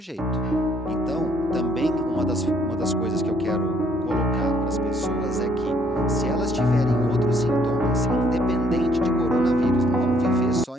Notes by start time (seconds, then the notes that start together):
0.18 B1
0.52 D#4
0.86 F#3
1.18 E3
1.50 F#3
1.82 D#4
2.15 F#2
2.48 D#4
2.82 F#3
3.14 E3
3.48 F#3
3.79 D#4
4.10 B1
4.41 C#4
4.72 G#3
5.03 F#3
5.35 G#3
5.66 C#4
5.96 B1
6.28 G#3
6.58 B2
6.89 A#2
7.19 G#3
7.49 C#4
7.80 B1
8.10 B3
8.40 F#3
8.71 E3
9.01 F#3
9.31 B3
9.62 F#2
9.94 B3
10.25 F#3
10.56 E3